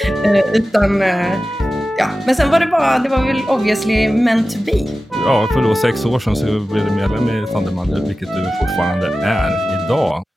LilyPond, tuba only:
\new Staff \with { instrumentName = "Tuba" } { \clef bass \time 2/4 \key d \major \tempo 4 = 154 d,4 a,,8 r8 | d,4 a,,4 | d,4 gis,,4 | g,,4 d,4 |
g,,4 b,,8 cis,8 | d,4 a,,4 | d,4 a,,4 | g,,4 cis,4 |
d,4 a,,4 | d,4 a,,4 | d,4 a,,4 | g,,4 d,4 |
g,,8 fis,8 e,8 d,8 | }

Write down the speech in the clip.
uh, utan uh, ja, men sen var det bara, det var väl obviously meant to be. Ja, för då sex år sedan så blev du medlem i Thundermother, vilket du fortfarande är idag.